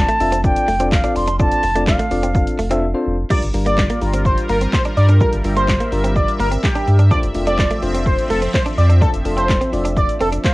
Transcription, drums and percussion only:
0.09 closed hi-hat medium
0.09 shaker medium
0.20 open hi-hat medium
0.20 shaker medium
0.32 closed hi-hat medium
0.32 shaker loud
0.44 kick loud
0.44 shaker medium
0.56 closed hi-hat medium
0.56 shaker medium
0.68 open hi-hat medium
0.68 shaker medium
0.80 closed hi-hat medium
0.80 shaker medium
0.92 kick loud
0.92 snare loud
0.92 clap loud
0.92 shaker medium
1.04 closed hi-hat medium
1.04 shaker medium
1.16 open hi-hat medium
1.16 shaker medium
1.27 closed hi-hat medium
1.27 shaker medium
1.39 kick loud
1.39 shaker medium
1.52 closed hi-hat medium
1.52 shaker medium
1.63 open hi-hat medium
1.63 shaker medium
1.76 closed hi-hat medium
1.76 shaker medium
1.87 kick loud
1.87 snare loud
1.87 clap loud
1.87 shaker medium
1.99 closed hi-hat medium
1.99 shaker medium
2.11 open hi-hat medium
2.11 shaker medium
2.23 closed hi-hat loud
2.23 shaker medium
2.35 kick loud
2.35 shaker medium
2.47 closed hi-hat medium
2.47 shaker medium
2.59 open hi-hat medium
2.59 shaker medium
2.71 closed hi-hat medium
2.71 shaker medium
3.30 kick loud
3.30 crash loud
3.30 shaker medium
3.42 closed hi-hat medium
3.42 shaker medium
3.54 open hi-hat medium
3.54 shaker medium
3.66 closed hi-hat medium
3.66 shaker medium
3.78 kick loud
3.78 snare medium
3.78 clap loud
3.78 shaker medium
3.90 closed hi-hat medium
3.90 shaker medium
4.02 open hi-hat medium
4.02 shaker medium
4.14 closed hi-hat medium
4.14 shaker medium
4.25 kick loud
4.25 shaker medium
4.38 closed hi-hat medium
4.38 shaker medium
4.49 open hi-hat medium
4.49 shaker medium
4.61 closed hi-hat medium
4.61 shaker medium
4.73 kick loud
4.73 snare medium
4.73 clap loud
4.73 shaker medium
4.85 closed hi-hat medium
4.85 shaker medium
4.97 open hi-hat medium
4.97 shaker medium
5.09 closed hi-hat medium
5.09 shaker medium
5.20 kick loud
5.20 shaker medium
5.33 closed hi-hat medium
5.33 shaker medium
5.44 open hi-hat medium
5.44 shaker medium
5.57 closed hi-hat medium
5.57 shaker medium
5.68 kick loud
5.68 snare medium
5.68 clap loud
5.68 shaker medium
5.80 closed hi-hat medium
5.80 shaker medium
5.92 open hi-hat medium
5.92 shaker soft
6.04 closed hi-hat medium
6.04 shaker medium
6.16 kick loud
6.16 shaker medium
6.28 closed hi-hat medium
6.28 shaker medium
6.40 open hi-hat medium
6.40 shaker medium
6.52 closed hi-hat medium
6.52 shaker medium
6.64 kick loud
6.64 snare medium
6.64 clap loud
6.64 shaker medium
6.75 closed hi-hat medium
6.75 shaker medium
6.88 open hi-hat medium
6.88 shaker medium
6.99 closed hi-hat medium
6.99 shaker medium
7.11 kick loud
7.11 shaker medium
7.23 closed hi-hat medium
7.23 shaker medium
7.35 open hi-hat medium
7.35 shaker medium
7.47 closed hi-hat medium
7.47 shaker medium
7.59 kick loud
7.59 snare loud
7.59 clap loud
7.59 shaker medium
7.71 closed hi-hat medium
7.71 shaker medium
7.83 open hi-hat medium
7.83 shaker medium
7.95 closed hi-hat medium
7.95 shaker medium
8.06 kick loud
8.06 shaker medium
8.19 closed hi-hat medium
8.19 shaker medium
8.30 open hi-hat medium
8.30 shaker medium
8.42 closed hi-hat medium
8.42 shaker medium
8.54 kick loud
8.54 snare medium
8.54 clap loud
8.54 shaker medium
8.66 closed hi-hat medium
8.66 shaker medium
8.78 open hi-hat medium
8.78 shaker medium
8.90 closed hi-hat medium
8.90 shaker medium
9.02 kick loud
9.02 shaker medium
9.14 closed hi-hat medium
9.14 shaker medium
9.25 open hi-hat medium
9.25 shaker medium
9.38 closed hi-hat medium
9.38 shaker medium
9.49 kick loud
9.49 snare loud
9.49 clap loud
9.49 shaker medium
9.62 closed hi-hat medium
9.62 shaker medium
9.73 open hi-hat medium
9.73 shaker medium
9.85 closed hi-hat medium
9.85 shaker medium
9.97 kick loud
9.97 shaker medium
10.09 closed hi-hat medium
10.09 shaker medium
10.21 open hi-hat medium
10.21 shaker medium
10.33 closed hi-hat medium
10.33 shaker medium
10.44 kick loud
10.44 snare medium
10.44 clap loud
10.44 shaker medium

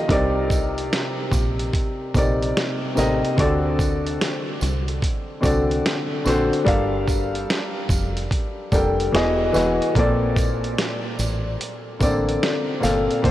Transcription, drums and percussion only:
0.09 kick loud
0.09 closed hi-hat medium
0.50 kick medium
0.50 closed hi-hat medium
0.50 tambourine soft
0.78 closed hi-hat soft
0.93 snare loud
0.93 closed hi-hat medium
1.32 kick medium
1.32 closed hi-hat medium
1.32 tambourine medium
1.59 closed hi-hat soft
1.73 kick medium
1.73 closed hi-hat medium
2.14 kick medium
2.14 closed hi-hat medium
2.14 tambourine medium
2.43 closed hi-hat soft
2.57 snare loud
2.57 closed hi-hat medium
2.97 snare soft
2.97 closed hi-hat medium
2.97 tambourine medium
3.25 closed hi-hat soft
3.38 kick loud
3.38 closed hi-hat medium
3.79 kick medium
3.79 closed hi-hat medium
3.79 tambourine soft
4.07 closed hi-hat soft
4.21 snare loud
4.21 closed hi-hat medium
4.61 closed hi-hat medium
4.61 tambourine medium
4.88 closed hi-hat soft
5.02 kick medium
5.02 closed hi-hat medium
5.43 kick medium
5.43 closed hi-hat medium
5.43 tambourine soft
5.71 closed hi-hat soft
5.86 snare loud
5.86 closed hi-hat medium
6.26 snare soft
6.26 closed hi-hat medium
6.26 tambourine medium
6.53 closed hi-hat soft
6.67 kick loud
6.67 closed hi-hat medium
7.08 kick medium
7.08 closed hi-hat medium
7.08 tambourine medium
7.35 closed hi-hat soft
7.50 snare loud
7.50 closed hi-hat medium
7.89 kick medium
7.89 closed hi-hat medium
7.89 tambourine medium
8.17 closed hi-hat soft
8.31 kick medium
8.31 closed hi-hat medium
8.72 kick medium
8.72 closed hi-hat medium
8.72 tambourine medium
9.00 closed hi-hat soft
9.15 snare loud
9.15 closed hi-hat medium
9.54 snare soft
9.54 closed hi-hat medium
9.54 tambourine medium
9.82 closed hi-hat soft
9.95 kick loud
9.95 closed hi-hat medium
10.36 kick medium
10.36 closed hi-hat medium
10.36 tambourine medium
10.64 closed hi-hat soft
10.78 snare loud
10.78 closed hi-hat medium
11.19 closed hi-hat medium
11.19 tambourine medium
11.61 closed hi-hat medium
12.01 kick medium
12.01 closed hi-hat medium
12.01 tambourine medium
12.29 closed hi-hat soft
12.43 snare loud
12.43 closed hi-hat medium
12.83 snare soft
12.83 closed hi-hat medium
12.83 tambourine medium
13.11 closed hi-hat soft
13.24 kick loud
13.24 closed hi-hat medium

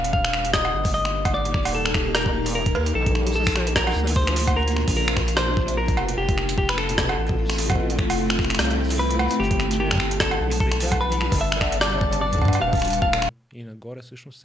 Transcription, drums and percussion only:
0.04 closed hi-hat medium
0.13 kick loud
0.25 finger snap medium
0.33 finger snap medium
0.45 closed hi-hat medium
0.54 kick loud
0.54 cross-stick loud
0.65 cowbell medium
0.85 kick loud
0.85 open hi-hat medium
1.05 finger snap medium
1.25 kick loud
1.25 closed hi-hat medium
1.25 cowbell medium
1.45 closed hi-hat soft
1.54 finger snap soft
1.54 kick loud
1.65 open hi-hat medium
1.65 cowbell medium
1.86 finger snap medium
1.94 finger snap medium
1.94 kick loud
2.15 cross-stick loud
2.15 closed hi-hat medium
2.26 kick loud
2.46 open hi-hat medium
2.66 kick loud
2.66 closed hi-hat medium
2.75 cowbell medium
2.86 closed hi-hat medium
3.06 kick loud
3.06 closed hi-hat medium
3.15 finger snap soft
3.27 closed hi-hat medium
3.47 finger snap medium
3.47 kick loud
3.56 finger snap medium
3.67 closed hi-hat medium
3.76 kick loud
3.76 cross-stick loud
3.87 cowbell medium
4.07 open hi-hat medium
4.16 kick loud
4.27 finger snap medium
4.27 closed hi-hat soft
4.36 open hi-hat medium
4.47 kick loud
4.47 closed hi-hat medium
4.47 cowbell medium
4.68 closed hi-hat medium
4.77 finger snap soft
4.88 kick loud
4.88 open hi-hat medium
5.08 finger snap medium
5.17 finger snap medium
5.17 kick loud
5.28 closed hi-hat medium
5.37 cross-stick loud
5.57 kick loud
5.68 closed hi-hat medium
5.88 kick loud
5.88 closed hi-hat soft
5.97 cowbell medium
6.09 closed hi-hat medium
6.29 kick loud
6.29 closed hi-hat medium
6.38 finger snap soft
6.49 closed hi-hat medium
6.58 kick loud
6.69 finger snap medium
6.78 finger snap medium
6.89 closed hi-hat medium
6.98 kick loud
6.98 cross-stick loud
7.09 cowbell medium
7.29 kick loud
7.50 finger snap medium
7.50 closed hi-hat medium
7.58 open hi-hat medium
7.70 kick loud
7.70 closed hi-hat medium
7.70 cowbell loud
7.72 kick medium
7.76 kick medium
7.90 closed hi-hat medium
7.99 finger snap soft
7.99 kick loud
8.10 open hi-hat medium
8.10 cowbell medium
8.30 finger snap medium
8.39 finger snap soft
8.39 kick loud
8.45 finger snap soft
8.50 finger snap soft
8.50 closed hi-hat medium
8.55 finger snap medium
8.55 closed hi-hat medium
8.59 cross-stick loud
8.59 closed hi-hat soft
8.59 open hi-hat medium
8.65 closed hi-hat soft
8.70 closed hi-hat soft
8.90 open hi-hat medium
9.11 closed hi-hat medium
9.19 cowbell medium
9.31 closed hi-hat medium
9.51 kick loud
9.51 closed hi-hat medium
9.60 finger snap soft
9.71 closed hi-hat medium
9.91 finger snap medium
9.91 kick medium
9.93 kick medium
9.96 kick medium
9.98 finger snap medium
9.98 kick medium
10.11 closed hi-hat medium
10.20 kick loud
10.20 cross-stick loud
10.31 cowbell medium
10.51 open hi-hat medium
10.60 kick loud
10.72 finger snap medium
10.72 closed hi-hat medium
10.80 open hi-hat medium
10.92 kick loud
10.92 closed hi-hat medium
10.92 cowbell medium
11.12 closed hi-hat medium
11.21 finger snap soft
11.32 kick loud
11.32 open hi-hat medium
11.52 finger snap medium
11.61 finger snap medium
11.61 kick loud
11.72 closed hi-hat medium
11.81 cross-stick loud
12.01 kick loud
12.13 closed hi-hat medium
12.33 kick soft
12.33 closed hi-hat medium
12.35 kick medium
12.39 kick medium
12.42 kick medium
12.42 cowbell soft
12.45 kick medium
12.48 kick loud
12.48 cowbell medium
12.53 closed hi-hat medium
12.53 cowbell medium
12.73 kick loud
12.73 closed hi-hat soft
12.75 closed hi-hat soft
12.77 closed hi-hat soft
12.80 finger snap soft
12.80 closed hi-hat soft
12.82 closed hi-hat soft
12.85 closed hi-hat soft
12.88 closed hi-hat soft
12.90 closed hi-hat soft
12.93 closed hi-hat medium
13.02 kick loud
13.13 finger snap medium
13.22 finger snap medium

